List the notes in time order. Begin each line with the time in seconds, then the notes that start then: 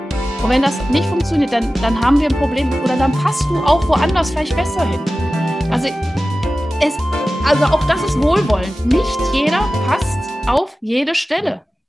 Already playing: G3 D4 F4 G4 A4 C5
0.11 G1 G3 C4 F4 A4 B5, kick, crash
0.24 closed hi-hat
0.39 G1 G3 C4 F4 G4, closed hi-hat
0.52 closed hi-hat
0.66 A5, snare
0.79 G1, snare, closed hi-hat
0.93 G2 G3 C4 F4 B4, closed hi-hat
1.07 closed hi-hat
1.20 G2 G5, kick, closed hi-hat
1.34 closed hi-hat
1.48 closed hi-hat
1.62 G1, closed hi-hat
1.75 A1 B5, snare
1.89 closed hi-hat
2.02 A1, kick, closed hi-hat
2.16 closed hi-hat
2.30 D2 D3 F3 A3 C4 D4 A4 A5, kick, closed hi-hat
2.44 closed hi-hat
2.58 D2 A5, closed hi-hat
2.71 F3 C4 D4 A4, closed hi-hat
2.86 snare
2.99 D2, snare, closed hi-hat
3.13 D3 C6, closed hi-hat
3.28 closed hi-hat
3.41 D3, kick, closed hi-hat
3.54 F3 C4 D4 G#4, closed hi-hat
3.62 A4
3.68 kick, closed hi-hat
3.82 D2, kick, closed hi-hat
3.94 D#2 D#3 F#3 C4 D#4 F#4 A4, snare
4.09 kick, closed hi-hat
4.23 B1, closed hi-hat
4.37 closed hi-hat
4.50 E2 E3 G3 B3 D4 E4 G4 B4 B5, kick, closed hi-hat
4.65 closed hi-hat
4.78 E2 G3 D4 E4 G4, closed hi-hat
4.92 closed hi-hat
5.07 A5, snare
5.18 E2, closed hi-hat
5.33 E3 G3 D4 E4 G4, closed hi-hat
5.47 closed hi-hat
5.61 E3 G5, kick, closed hi-hat
5.75 snare
5.88 closed hi-hat
6.02 E2, snare, closed hi-hat
6.15 G2 B5, snare
6.30 closed hi-hat
6.42 D2 D3 A3 C4 D4 F4 C5, kick, closed hi-hat
6.58 closed hi-hat
6.71 A5, closed hi-hat
6.98 D2 C6, closed hi-hat
7.12 A3 D4 F4 A4 B4, closed hi-hat
7.20 C5
7.27 snare
7.40 D2, snare
7.53 D3 D4 F4 A4 C6, open hi-hat
7.67 kick, closed hi-hat
7.81 D3, kick, closed hi-hat
7.95 A3 D4 F4 A4, snare
8.08 D3, kick, closed hi-hat
8.22 D2, kick, closed hi-hat
8.36 D3, snare
8.50 D2, kick, closed hi-hat
8.63 open hi-hat
8.77 D2, closed hi-hat
8.91 G1 G3 A3 F4 G4 C5 C6, kick, closed hi-hat
9.05 closed hi-hat
9.19 G1 A3 F4 G4 C5, closed hi-hat
9.33 closed hi-hat
9.47 B5, snare
9.60 G1, snare, closed hi-hat
9.73 G2 A3 F4 G4 C5, closed hi-hat
9.88 closed hi-hat
10.02 G2 A5, kick, closed hi-hat
10.28 closed hi-hat
10.43 G1, closed hi-hat